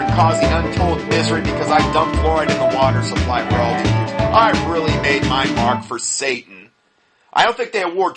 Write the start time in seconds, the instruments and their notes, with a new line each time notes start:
Already playing: clean electric guitar G5
0.06 upright bass A1, steel-string acoustic guitar A2 E3 G3 C#4 E4, kick, snare
0.28 steel-string acoustic guitar G3 C#4 E4, clean electric guitar E5, snare
0.42 upright bass D2, steel-string acoustic guitar A2 E3 G3 C#4 E4, clean electric guitar C5, snare, hi-hat pedal
0.64 steel-string acoustic guitar G3 C#4 E4, clean electric guitar A4, snare
0.70 snare
0.76 upright bass E2, steel-string acoustic guitar E3 G3 C#4 E4, kick, snare
0.88 snare
0.98 steel-string acoustic guitar G3 C#4 E4, snare
1.11 upright bass G2, steel-string acoustic guitar A2 E3 G3 C#4 E4, snare, hi-hat pedal
1.32 upright bass E2, steel-string acoustic guitar G3 C#4 E4, snare
1.44 upright bass E1, steel-string acoustic guitar E2 B2 E3 G#3 D4 E4, kick, snare
1.67 upright bass E1, steel-string acoustic guitar E3 G#3 D4 E4, clean electric guitar G5, snare
1.79 upright bass B1, steel-string acoustic guitar E2 B2 E3 G#3 D4 E4, clean electric guitar C6, snare, hi-hat pedal
2.01 steel-string acoustic guitar E3 G#3 D4 E4, muted upright bass stroke, snare
2.08 snare
2.13 upright bass D2, steel-string acoustic guitar E3 G#3 D4 E4, kick, snare
2.25 snare
2.35 steel-string acoustic guitar E3 G#3 D4 E4, snare
2.47 upright bass B1, steel-string acoustic guitar E2 B2 E3 G#3 D4 E4, clean electric guitar E5, snare, hi-hat pedal
2.69 upright bass G#1, steel-string acoustic guitar E3 G#3 D4 E4, clean electric guitar E5, snare
2.81 upright bass A1, steel-string acoustic guitar A2 E3 G3 C#4 E4, kick, snare
3.03 steel-string acoustic guitar G3 C#4 E4, snare
3.15 upright bass E2, steel-string acoustic guitar E3 G3 C#4 E4, kick, snare, hi-hat pedal
3.37 steel-string acoustic guitar G3 C#4 E4, clean electric guitar A4 F#5, snare
3.50 upright bass F#2, steel-string acoustic guitar A2 E3 G3 C#4 E4, clean electric guitar A4 F#5, kick, snare
3.70 steel-string acoustic guitar G3 C#4 E4, clean electric guitar A4 F#5, snare
3.84 upright bass A2, steel-string acoustic guitar E3 G3 C#4 E4, clean electric guitar C#5 A5, kick, snare, hi-hat pedal
4.06 steel-string acoustic guitar G3 C#4 E4, clean electric guitar C#5 A5, snare
4.18 upright bass E1, steel-string acoustic guitar E2 B2 E3 G#3 D4 E4, clean electric guitar E5 A5, kick, snare
4.41 steel-string acoustic guitar E3 G#3 D4 E4, clean electric guitar G#5, snare
4.52 upright bass E1, steel-string acoustic guitar E3 G#3 D4 E4, kick, snare, hi-hat pedal
4.74 steel-string acoustic guitar E3 G#3 D4 E4, snare
4.87 upright bass B1, steel-string acoustic guitar E2 B2 E3 G#3 D4 E4, kick, snare
5.10 steel-string acoustic guitar E3 G#3 D4 E4, snare
5.21 upright bass B1, steel-string acoustic guitar E3 G#3 D4 E4, kick, snare, hi-hat pedal
5.43 steel-string acoustic guitar E3 G#3 D4 E4, snare
5.54 upright bass A1, steel-string acoustic guitar A2 G3 B3 C#4 E4, clean electric guitar A5, kick, snare, splash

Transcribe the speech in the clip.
and causing untold misery because I dumped fluoride in the water supply for all these years. I've really made my mark for Satan. I don't think they award